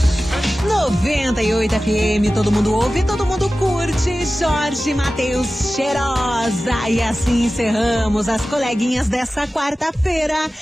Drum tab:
TB |-x-x-x-x|-x-x-x-x|-x-x-x-x|--------|
CP |-xx---x-|-xx---x-|--x---x-|-xx---x-|
BD |o-o-o-o-|o-o-o-o-|o-o-o-o-|o-o-o-o-|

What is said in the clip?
98 FM, todo mundo ouve, todo mundo curte. Jorge Matheus Cheirosa. E assim encerramos as coleguinhas dessa quarta-feira.